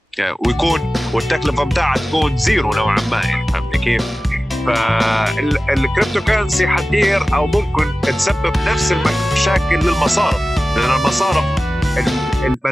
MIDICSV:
0, 0, Header, 1, 5, 480
1, 0, Start_track
1, 0, Key_signature, 2, "major"
1, 0, Tempo, 505476
1, 425, Time_signature, 4, 2, 24, 8
1, 11911, End_track
2, 0, Start_track
2, 0, Title_t, "Trumpet"
2, 0, Program_c, 0, 56
2, 7400, Note_on_c, 0, 71, 71
2, 7508, Note_off_c, 0, 71, 0
2, 7642, Note_on_c, 0, 69, 81
2, 8087, Note_off_c, 0, 69, 0
2, 8126, Note_on_c, 0, 69, 98
2, 8608, Note_on_c, 0, 73, 105
2, 8622, Note_off_c, 0, 69, 0
2, 9089, Note_on_c, 0, 74, 104
2, 9104, Note_off_c, 0, 73, 0
2, 9323, Note_off_c, 0, 74, 0
2, 9333, Note_on_c, 0, 74, 102
2, 9570, Note_on_c, 0, 76, 109
2, 9585, Note_off_c, 0, 74, 0
2, 10047, Note_on_c, 0, 74, 121
2, 10062, Note_off_c, 0, 76, 0
2, 10773, Note_on_c, 0, 73, 96
2, 10787, Note_off_c, 0, 74, 0
2, 11002, Note_on_c, 0, 71, 90
2, 11016, Note_off_c, 0, 73, 0
2, 11235, Note_off_c, 0, 71, 0
2, 11246, Note_on_c, 0, 71, 90
2, 11349, Note_off_c, 0, 71, 0
2, 11488, Note_on_c, 0, 69, 93
2, 11911, Note_off_c, 0, 69, 0
2, 11911, End_track
3, 0, Start_track
3, 0, Title_t, "Clean electric guitar"
3, 0, Program_c, 1, 27
3, 428, Note_on_c, 1, 66, 71
3, 435, Note_on_c, 1, 62, 56
3, 661, Note_off_c, 1, 66, 0
3, 667, Note_on_c, 1, 69, 62
3, 671, Note_off_c, 1, 62, 0
3, 672, Note_on_c, 1, 66, 47
3, 1119, Note_off_c, 1, 69, 0
3, 1122, Note_off_c, 1, 66, 0
3, 1146, Note_on_c, 1, 69, 60
3, 1155, Note_on_c, 1, 66, 46
3, 1599, Note_off_c, 1, 69, 0
3, 1604, Note_off_c, 1, 66, 0
3, 1627, Note_on_c, 1, 71, 54
3, 1632, Note_on_c, 1, 67, 46
3, 1859, Note_off_c, 1, 71, 0
3, 1862, Note_on_c, 1, 69, 62
3, 1864, Note_off_c, 1, 67, 0
3, 1868, Note_on_c, 1, 66, 48
3, 2093, Note_off_c, 1, 69, 0
3, 2103, Note_off_c, 1, 66, 0
3, 2105, Note_on_c, 1, 69, 63
3, 2114, Note_on_c, 1, 66, 45
3, 2347, Note_off_c, 1, 66, 0
3, 2348, Note_off_c, 1, 69, 0
3, 2350, Note_on_c, 1, 67, 72
3, 2356, Note_on_c, 1, 62, 51
3, 2588, Note_off_c, 1, 67, 0
3, 2593, Note_on_c, 1, 71, 61
3, 2594, Note_off_c, 1, 62, 0
3, 2600, Note_on_c, 1, 67, 47
3, 3044, Note_off_c, 1, 71, 0
3, 3048, Note_off_c, 1, 67, 0
3, 3072, Note_on_c, 1, 71, 60
3, 3079, Note_on_c, 1, 67, 49
3, 3524, Note_off_c, 1, 71, 0
3, 3528, Note_off_c, 1, 67, 0
3, 3552, Note_on_c, 1, 73, 59
3, 3558, Note_on_c, 1, 69, 47
3, 3791, Note_off_c, 1, 73, 0
3, 3795, Note_on_c, 1, 74, 59
3, 3796, Note_off_c, 1, 69, 0
3, 3802, Note_on_c, 1, 67, 48
3, 4247, Note_off_c, 1, 74, 0
3, 4250, Note_off_c, 1, 67, 0
3, 4277, Note_on_c, 1, 64, 71
3, 4282, Note_on_c, 1, 60, 56
3, 4512, Note_off_c, 1, 64, 0
3, 4516, Note_on_c, 1, 67, 65
3, 4519, Note_off_c, 1, 60, 0
3, 4523, Note_on_c, 1, 64, 53
3, 4968, Note_off_c, 1, 67, 0
3, 4972, Note_off_c, 1, 64, 0
3, 4997, Note_on_c, 1, 67, 65
3, 5007, Note_on_c, 1, 64, 52
3, 5449, Note_off_c, 1, 67, 0
3, 5454, Note_off_c, 1, 64, 0
3, 5478, Note_on_c, 1, 71, 61
3, 5486, Note_on_c, 1, 67, 46
3, 5716, Note_off_c, 1, 71, 0
3, 5720, Note_on_c, 1, 69, 63
3, 5722, Note_off_c, 1, 67, 0
3, 5727, Note_on_c, 1, 64, 48
3, 5952, Note_off_c, 1, 69, 0
3, 5963, Note_off_c, 1, 64, 0
3, 5964, Note_on_c, 1, 69, 61
3, 5972, Note_on_c, 1, 66, 48
3, 6187, Note_off_c, 1, 66, 0
3, 6199, Note_on_c, 1, 66, 71
3, 6201, Note_off_c, 1, 69, 0
3, 6206, Note_on_c, 1, 61, 57
3, 6439, Note_off_c, 1, 66, 0
3, 6442, Note_off_c, 1, 61, 0
3, 6442, Note_on_c, 1, 69, 61
3, 6451, Note_on_c, 1, 66, 50
3, 6892, Note_off_c, 1, 69, 0
3, 6897, Note_off_c, 1, 66, 0
3, 6918, Note_on_c, 1, 69, 64
3, 6924, Note_on_c, 1, 66, 51
3, 7370, Note_off_c, 1, 69, 0
3, 7373, Note_off_c, 1, 66, 0
3, 7397, Note_on_c, 1, 71, 63
3, 7405, Note_on_c, 1, 67, 47
3, 7634, Note_off_c, 1, 71, 0
3, 7638, Note_on_c, 1, 73, 59
3, 7642, Note_off_c, 1, 67, 0
3, 7648, Note_on_c, 1, 69, 49
3, 8090, Note_off_c, 1, 73, 0
3, 8095, Note_off_c, 1, 69, 0
3, 8113, Note_on_c, 1, 69, 95
3, 8121, Note_on_c, 1, 66, 77
3, 8454, Note_off_c, 1, 69, 0
3, 8458, Note_off_c, 1, 66, 0
3, 8476, Note_on_c, 1, 71, 80
3, 8483, Note_on_c, 1, 67, 62
3, 8596, Note_off_c, 1, 71, 0
3, 8599, Note_on_c, 1, 69, 74
3, 8601, Note_off_c, 1, 67, 0
3, 8606, Note_on_c, 1, 66, 63
3, 8827, Note_off_c, 1, 69, 0
3, 8831, Note_off_c, 1, 66, 0
3, 8838, Note_on_c, 1, 69, 76
3, 8843, Note_on_c, 1, 66, 59
3, 9288, Note_off_c, 1, 69, 0
3, 9291, Note_off_c, 1, 66, 0
3, 9317, Note_on_c, 1, 67, 76
3, 9328, Note_on_c, 1, 64, 58
3, 9553, Note_off_c, 1, 64, 0
3, 9556, Note_off_c, 1, 67, 0
3, 9557, Note_on_c, 1, 69, 70
3, 9566, Note_on_c, 1, 66, 55
3, 9781, Note_off_c, 1, 66, 0
3, 9792, Note_on_c, 1, 66, 83
3, 9796, Note_off_c, 1, 69, 0
3, 9801, Note_on_c, 1, 62, 65
3, 10029, Note_off_c, 1, 66, 0
3, 10035, Note_on_c, 1, 69, 100
3, 10037, Note_off_c, 1, 62, 0
3, 10041, Note_on_c, 1, 66, 81
3, 10274, Note_off_c, 1, 69, 0
3, 10276, Note_off_c, 1, 66, 0
3, 10278, Note_on_c, 1, 71, 77
3, 10284, Note_on_c, 1, 67, 56
3, 10511, Note_off_c, 1, 71, 0
3, 10515, Note_on_c, 1, 69, 75
3, 10517, Note_off_c, 1, 67, 0
3, 10521, Note_on_c, 1, 66, 58
3, 10749, Note_off_c, 1, 66, 0
3, 10752, Note_off_c, 1, 69, 0
3, 10752, Note_on_c, 1, 67, 77
3, 10758, Note_on_c, 1, 64, 62
3, 10987, Note_off_c, 1, 67, 0
3, 10990, Note_on_c, 1, 66, 82
3, 10994, Note_off_c, 1, 64, 0
3, 11000, Note_on_c, 1, 62, 63
3, 11226, Note_off_c, 1, 66, 0
3, 11230, Note_on_c, 1, 67, 78
3, 11234, Note_off_c, 1, 62, 0
3, 11239, Note_on_c, 1, 64, 60
3, 11465, Note_off_c, 1, 64, 0
3, 11468, Note_off_c, 1, 67, 0
3, 11468, Note_on_c, 1, 69, 82
3, 11476, Note_on_c, 1, 66, 62
3, 11699, Note_off_c, 1, 66, 0
3, 11707, Note_off_c, 1, 69, 0
3, 11710, Note_on_c, 1, 66, 86
3, 11717, Note_on_c, 1, 62, 63
3, 11911, Note_off_c, 1, 62, 0
3, 11911, Note_off_c, 1, 66, 0
3, 11911, End_track
4, 0, Start_track
4, 0, Title_t, "Picked electric bass"
4, 0, Program_c, 2, 34
4, 423, Note_on_c, 2, 38, 75
4, 731, Note_off_c, 2, 38, 0
4, 784, Note_on_c, 2, 35, 73
4, 1357, Note_off_c, 2, 35, 0
4, 1385, Note_on_c, 2, 33, 77
4, 1591, Note_off_c, 2, 33, 0
4, 1623, Note_on_c, 2, 30, 68
4, 2034, Note_off_c, 2, 30, 0
4, 2106, Note_on_c, 2, 30, 81
4, 2312, Note_off_c, 2, 30, 0
4, 2344, Note_on_c, 2, 31, 77
4, 2654, Note_off_c, 2, 31, 0
4, 2707, Note_on_c, 2, 33, 77
4, 3015, Note_off_c, 2, 33, 0
4, 3067, Note_on_c, 2, 35, 73
4, 3478, Note_off_c, 2, 35, 0
4, 3548, Note_on_c, 2, 35, 78
4, 3959, Note_off_c, 2, 35, 0
4, 4033, Note_on_c, 2, 36, 78
4, 4545, Note_off_c, 2, 36, 0
4, 4639, Note_on_c, 2, 33, 79
4, 5209, Note_off_c, 2, 33, 0
4, 5233, Note_on_c, 2, 31, 80
4, 5439, Note_off_c, 2, 31, 0
4, 5476, Note_on_c, 2, 30, 74
4, 5885, Note_off_c, 2, 30, 0
4, 5951, Note_on_c, 2, 37, 82
4, 6159, Note_off_c, 2, 37, 0
4, 6195, Note_on_c, 2, 37, 91
4, 6503, Note_off_c, 2, 37, 0
4, 6550, Note_on_c, 2, 38, 76
4, 6860, Note_off_c, 2, 38, 0
4, 6910, Note_on_c, 2, 40, 82
4, 7118, Note_off_c, 2, 40, 0
4, 7152, Note_on_c, 2, 28, 82
4, 7359, Note_off_c, 2, 28, 0
4, 7395, Note_on_c, 2, 30, 74
4, 7805, Note_off_c, 2, 30, 0
4, 7878, Note_on_c, 2, 37, 79
4, 8083, Note_off_c, 2, 37, 0
4, 8118, Note_on_c, 2, 38, 96
4, 8322, Note_off_c, 2, 38, 0
4, 8362, Note_on_c, 2, 38, 93
4, 8564, Note_off_c, 2, 38, 0
4, 8598, Note_on_c, 2, 33, 88
4, 8802, Note_off_c, 2, 33, 0
4, 8842, Note_on_c, 2, 37, 89
4, 9044, Note_off_c, 2, 37, 0
4, 9079, Note_on_c, 2, 38, 96
4, 9282, Note_off_c, 2, 38, 0
4, 9318, Note_on_c, 2, 40, 84
4, 9724, Note_off_c, 2, 40, 0
4, 9797, Note_on_c, 2, 37, 92
4, 9999, Note_off_c, 2, 37, 0
4, 10033, Note_on_c, 2, 38, 99
4, 10601, Note_off_c, 2, 38, 0
4, 10747, Note_on_c, 2, 38, 110
4, 10952, Note_off_c, 2, 38, 0
4, 10989, Note_on_c, 2, 40, 100
4, 11193, Note_off_c, 2, 40, 0
4, 11227, Note_on_c, 2, 38, 83
4, 11634, Note_off_c, 2, 38, 0
4, 11707, Note_on_c, 2, 37, 90
4, 11910, Note_off_c, 2, 37, 0
4, 11911, End_track
5, 0, Start_track
5, 0, Title_t, "Drums"
5, 421, Note_on_c, 9, 42, 74
5, 425, Note_on_c, 9, 36, 82
5, 516, Note_off_c, 9, 42, 0
5, 520, Note_off_c, 9, 36, 0
5, 661, Note_on_c, 9, 42, 57
5, 756, Note_off_c, 9, 42, 0
5, 898, Note_on_c, 9, 38, 87
5, 909, Note_on_c, 9, 42, 70
5, 993, Note_off_c, 9, 38, 0
5, 1004, Note_off_c, 9, 42, 0
5, 1140, Note_on_c, 9, 42, 63
5, 1235, Note_off_c, 9, 42, 0
5, 1378, Note_on_c, 9, 42, 73
5, 1384, Note_on_c, 9, 36, 69
5, 1473, Note_off_c, 9, 42, 0
5, 1479, Note_off_c, 9, 36, 0
5, 1622, Note_on_c, 9, 42, 51
5, 1623, Note_on_c, 9, 36, 72
5, 1717, Note_off_c, 9, 42, 0
5, 1718, Note_off_c, 9, 36, 0
5, 1855, Note_on_c, 9, 38, 95
5, 1859, Note_on_c, 9, 42, 74
5, 1950, Note_off_c, 9, 38, 0
5, 1954, Note_off_c, 9, 42, 0
5, 2104, Note_on_c, 9, 42, 55
5, 2106, Note_on_c, 9, 36, 71
5, 2199, Note_off_c, 9, 42, 0
5, 2201, Note_off_c, 9, 36, 0
5, 2343, Note_on_c, 9, 42, 71
5, 2345, Note_on_c, 9, 36, 81
5, 2438, Note_off_c, 9, 42, 0
5, 2440, Note_off_c, 9, 36, 0
5, 2581, Note_on_c, 9, 42, 62
5, 2675, Note_off_c, 9, 42, 0
5, 2818, Note_on_c, 9, 38, 89
5, 2828, Note_on_c, 9, 42, 74
5, 2913, Note_off_c, 9, 38, 0
5, 2923, Note_off_c, 9, 42, 0
5, 3062, Note_on_c, 9, 42, 65
5, 3157, Note_off_c, 9, 42, 0
5, 3306, Note_on_c, 9, 42, 72
5, 3308, Note_on_c, 9, 36, 75
5, 3401, Note_off_c, 9, 42, 0
5, 3403, Note_off_c, 9, 36, 0
5, 3549, Note_on_c, 9, 36, 72
5, 3550, Note_on_c, 9, 42, 50
5, 3644, Note_off_c, 9, 36, 0
5, 3645, Note_off_c, 9, 42, 0
5, 3787, Note_on_c, 9, 38, 99
5, 3790, Note_on_c, 9, 42, 74
5, 3882, Note_off_c, 9, 38, 0
5, 3885, Note_off_c, 9, 42, 0
5, 4031, Note_on_c, 9, 42, 56
5, 4032, Note_on_c, 9, 36, 83
5, 4126, Note_off_c, 9, 42, 0
5, 4127, Note_off_c, 9, 36, 0
5, 4277, Note_on_c, 9, 42, 80
5, 4372, Note_off_c, 9, 42, 0
5, 4514, Note_on_c, 9, 42, 65
5, 4609, Note_off_c, 9, 42, 0
5, 4751, Note_on_c, 9, 38, 93
5, 4761, Note_on_c, 9, 42, 69
5, 4846, Note_off_c, 9, 38, 0
5, 4856, Note_off_c, 9, 42, 0
5, 4996, Note_on_c, 9, 42, 64
5, 5091, Note_off_c, 9, 42, 0
5, 5231, Note_on_c, 9, 42, 72
5, 5233, Note_on_c, 9, 36, 73
5, 5326, Note_off_c, 9, 42, 0
5, 5328, Note_off_c, 9, 36, 0
5, 5474, Note_on_c, 9, 36, 77
5, 5476, Note_on_c, 9, 42, 54
5, 5569, Note_off_c, 9, 36, 0
5, 5571, Note_off_c, 9, 42, 0
5, 5708, Note_on_c, 9, 38, 96
5, 5712, Note_on_c, 9, 42, 73
5, 5803, Note_off_c, 9, 38, 0
5, 5807, Note_off_c, 9, 42, 0
5, 5952, Note_on_c, 9, 42, 59
5, 5953, Note_on_c, 9, 36, 85
5, 6047, Note_off_c, 9, 42, 0
5, 6048, Note_off_c, 9, 36, 0
5, 6192, Note_on_c, 9, 42, 78
5, 6287, Note_off_c, 9, 42, 0
5, 6434, Note_on_c, 9, 42, 62
5, 6529, Note_off_c, 9, 42, 0
5, 6668, Note_on_c, 9, 38, 91
5, 6679, Note_on_c, 9, 42, 74
5, 6763, Note_off_c, 9, 38, 0
5, 6774, Note_off_c, 9, 42, 0
5, 6911, Note_on_c, 9, 36, 84
5, 6912, Note_on_c, 9, 42, 62
5, 7005, Note_off_c, 9, 36, 0
5, 7007, Note_off_c, 9, 42, 0
5, 7147, Note_on_c, 9, 42, 75
5, 7153, Note_on_c, 9, 36, 72
5, 7242, Note_off_c, 9, 42, 0
5, 7248, Note_off_c, 9, 36, 0
5, 7393, Note_on_c, 9, 42, 56
5, 7394, Note_on_c, 9, 36, 70
5, 7488, Note_off_c, 9, 42, 0
5, 7489, Note_off_c, 9, 36, 0
5, 7625, Note_on_c, 9, 38, 105
5, 7629, Note_on_c, 9, 42, 76
5, 7720, Note_off_c, 9, 38, 0
5, 7724, Note_off_c, 9, 42, 0
5, 7875, Note_on_c, 9, 42, 60
5, 7877, Note_on_c, 9, 36, 77
5, 7970, Note_off_c, 9, 42, 0
5, 7972, Note_off_c, 9, 36, 0
5, 8114, Note_on_c, 9, 49, 92
5, 8117, Note_on_c, 9, 36, 95
5, 8209, Note_off_c, 9, 49, 0
5, 8212, Note_off_c, 9, 36, 0
5, 8356, Note_on_c, 9, 46, 72
5, 8358, Note_on_c, 9, 44, 66
5, 8451, Note_off_c, 9, 46, 0
5, 8453, Note_off_c, 9, 44, 0
5, 8591, Note_on_c, 9, 38, 105
5, 8597, Note_on_c, 9, 44, 65
5, 8602, Note_on_c, 9, 46, 90
5, 8686, Note_off_c, 9, 38, 0
5, 8692, Note_off_c, 9, 44, 0
5, 8697, Note_off_c, 9, 46, 0
5, 8835, Note_on_c, 9, 46, 76
5, 8837, Note_on_c, 9, 44, 64
5, 8930, Note_off_c, 9, 46, 0
5, 8931, Note_off_c, 9, 44, 0
5, 9076, Note_on_c, 9, 46, 94
5, 9077, Note_on_c, 9, 36, 84
5, 9079, Note_on_c, 9, 44, 66
5, 9171, Note_off_c, 9, 46, 0
5, 9172, Note_off_c, 9, 36, 0
5, 9174, Note_off_c, 9, 44, 0
5, 9317, Note_on_c, 9, 36, 87
5, 9320, Note_on_c, 9, 44, 64
5, 9321, Note_on_c, 9, 46, 63
5, 9412, Note_off_c, 9, 36, 0
5, 9415, Note_off_c, 9, 44, 0
5, 9416, Note_off_c, 9, 46, 0
5, 9552, Note_on_c, 9, 38, 114
5, 9555, Note_on_c, 9, 46, 86
5, 9557, Note_on_c, 9, 44, 64
5, 9647, Note_off_c, 9, 38, 0
5, 9650, Note_off_c, 9, 46, 0
5, 9652, Note_off_c, 9, 44, 0
5, 9793, Note_on_c, 9, 46, 67
5, 9794, Note_on_c, 9, 44, 66
5, 9796, Note_on_c, 9, 36, 95
5, 9888, Note_off_c, 9, 44, 0
5, 9888, Note_off_c, 9, 46, 0
5, 9891, Note_off_c, 9, 36, 0
5, 10032, Note_on_c, 9, 44, 65
5, 10032, Note_on_c, 9, 46, 91
5, 10033, Note_on_c, 9, 36, 105
5, 10127, Note_off_c, 9, 44, 0
5, 10127, Note_off_c, 9, 46, 0
5, 10128, Note_off_c, 9, 36, 0
5, 10274, Note_on_c, 9, 46, 78
5, 10276, Note_on_c, 9, 44, 67
5, 10369, Note_off_c, 9, 46, 0
5, 10371, Note_off_c, 9, 44, 0
5, 10507, Note_on_c, 9, 38, 106
5, 10512, Note_on_c, 9, 44, 67
5, 10518, Note_on_c, 9, 46, 88
5, 10602, Note_off_c, 9, 38, 0
5, 10607, Note_off_c, 9, 44, 0
5, 10613, Note_off_c, 9, 46, 0
5, 10751, Note_on_c, 9, 46, 78
5, 10753, Note_on_c, 9, 44, 61
5, 10846, Note_off_c, 9, 46, 0
5, 10847, Note_off_c, 9, 44, 0
5, 10985, Note_on_c, 9, 46, 96
5, 10989, Note_on_c, 9, 36, 90
5, 10989, Note_on_c, 9, 44, 63
5, 11080, Note_off_c, 9, 46, 0
5, 11084, Note_off_c, 9, 36, 0
5, 11084, Note_off_c, 9, 44, 0
5, 11228, Note_on_c, 9, 36, 88
5, 11230, Note_on_c, 9, 44, 64
5, 11232, Note_on_c, 9, 46, 64
5, 11323, Note_off_c, 9, 36, 0
5, 11325, Note_off_c, 9, 44, 0
5, 11327, Note_off_c, 9, 46, 0
5, 11458, Note_on_c, 9, 38, 118
5, 11461, Note_on_c, 9, 46, 86
5, 11464, Note_on_c, 9, 44, 66
5, 11553, Note_off_c, 9, 38, 0
5, 11556, Note_off_c, 9, 46, 0
5, 11559, Note_off_c, 9, 44, 0
5, 11704, Note_on_c, 9, 44, 67
5, 11704, Note_on_c, 9, 46, 70
5, 11705, Note_on_c, 9, 36, 86
5, 11799, Note_off_c, 9, 44, 0
5, 11799, Note_off_c, 9, 46, 0
5, 11800, Note_off_c, 9, 36, 0
5, 11911, End_track
0, 0, End_of_file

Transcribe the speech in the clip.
يعني ويكون والتكلفة متاعها تكون zero نوعا ما يعني فهمني كيف؟ فال cryptocurrency حتدير أو ممكن تسبب نفس المشاكل للمصارف. لأن المصارف ما